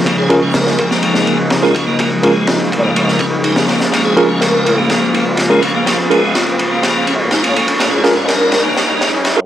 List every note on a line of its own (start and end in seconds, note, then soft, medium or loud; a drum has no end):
0.00 9.41 C#3 medium
0.00 9.41 F3 medium
0.00 9.41 G#3 medium
0.00 9.41 A#3 medium
0.00 riser medium
0.06 0.71 A#1 medium
0.06 0.16 A#3 medium
0.06 3.92 D#4 medium
0.06 kick loud
0.06 ride medium
0.18 0.29 G#4 medium
0.29 0.39 C#4 medium
0.29 0.39 F4 medium
0.29 0.39 G#4 medium
0.29 0.36 G#4 medium
0.29 0.39 A#4 loud
0.29 kick medium
0.29 ride medium
0.43 0.53 C#4 medium
0.54 0.89 A#4 medium
0.54 snare loud
0.54 ride medium
0.67 snare soft
0.78 1.27 F1 medium
0.78 kick loud
0.78 ride medium
0.91 1.38 A#3 medium
0.91 snare soft
1.03 ride medium
1.14 snare soft
1.27 1.92 A#1 medium
1.27 ride medium
1.50 snare loud
1.50 ride medium
1.63 1.75 G#3 medium
1.63 1.72 C#4 medium
1.63 1.72 F4 medium
1.63 1.72 G#4 medium
1.63 1.72 A#4 medium
1.63 snare soft
1.75 1.85 C#4 medium
1.75 kick medium
1.75 ride medium
1.87 1.98 A#3 medium
1.99 2.65 A#1 medium
1.99 2.09 A#3 medium
1.99 kick loud
1.99 ride medium
2.23 2.47 G#3 medium
2.23 2.32 C#4 medium
2.23 2.32 F4 medium
2.23 2.32 G#4 medium
2.23 2.32 A#4 medium
2.23 kick loud
2.23 ride medium
2.47 2.58 F4 medium
2.47 snare loud
2.47 ride medium
2.60 ride soft
2.72 3.13 F1 medium
2.72 kick medium
2.72 ride medium
2.84 3.19 A#3 medium
2.96 ride medium
3.08 snare soft
3.19 3.26 C#4 medium
3.19 kick medium
3.19 ride medium
3.32 3.44 F1 medium
3.44 3.85 A#1 medium
3.44 3.56 D#4 medium
3.44 ride medium
3.56 3.67 A#3 medium
3.56 snare loud
3.68 3.80 A#3 medium
3.68 snare soft
3.68 ride medium
3.81 snare medium
3.92 4.58 A#1 medium
3.92 4.03 A#3 medium
3.92 7.78 F4 medium
3.92 snare soft
3.92 ride medium
4.05 4.16 G#4 medium
4.17 4.26 C#4 medium
4.17 4.26 F4 medium
4.17 4.26 G#4 medium
4.17 4.23 G#4 medium
4.17 4.26 A#4 loud
4.17 ride medium
4.29 4.40 C#4 medium
4.41 4.76 A#4 medium
4.41 snare soft
4.41 ride loud
4.65 5.13 F1 medium
4.65 ride medium
4.78 5.25 A#3 medium
4.90 snare soft
4.90 ride medium
5.13 5.79 A#1 medium
5.13 ride medium
5.37 snare medium
5.37 ride medium
5.50 5.62 G#3 medium
5.50 5.59 C#4 medium
5.50 5.59 F4 medium
5.50 5.59 G#4 medium
5.50 5.59 A#4 medium
5.62 5.73 C#4 medium
5.62 ride medium
5.75 5.85 A#3 medium
5.86 6.52 A#1 medium
5.86 5.97 A#3 medium
5.86 snare medium
5.86 ride medium
6.10 6.34 G#3 medium
6.10 6.20 C#4 medium
6.10 6.19 F4 medium
6.10 6.20 G#4 medium
6.10 6.20 A#4 medium
6.10 ride medium
6.35 6.45 F4 medium
6.35 snare medium
6.35 ride medium
6.46 ride soft
6.59 7.00 F1 medium
6.59 ride medium
6.71 7.06 A#3 medium
6.83 snare medium
6.83 ride medium
7.07 7.13 C#4 medium
7.07 ride medium
7.31 7.43 D#4 medium
7.31 snare medium
7.31 ride medium
7.43 7.54 A#3 medium
7.43 ride medium
7.55 7.67 A#3 medium
7.55 ride medium
7.68 ride medium
7.79 8.45 A#1 medium
7.79 7.90 A#3 medium
7.79 9.41 C#4 medium
7.79 snare medium
7.79 ride medium
7.91 8.03 G#4 medium
8.04 8.13 C#4 medium
8.04 8.13 F4 medium
8.04 8.10 G#4 medium
8.04 8.13 G#4 medium
8.04 8.13 A#4 loud
8.04 snare medium
8.04 ride medium
8.16 8.27 C#4 medium
8.27 8.63 A#4 loud
8.27 snare medium
8.27 ride medium
8.52 9.00 F1 medium
8.52 snare medium
8.52 ride medium
8.64 9.11 A#3 medium
8.77 snare medium
8.77 ride medium
9.00 9.41 A#1 medium
9.00 snare medium
9.00 ride medium
9.25 snare medium
9.25 ride medium
9.37 9.41 G#3 medium
9.37 9.41 C#4 medium
9.37 9.41 F4 medium
9.37 9.41 G#4 medium
9.37 9.41 A#4 loud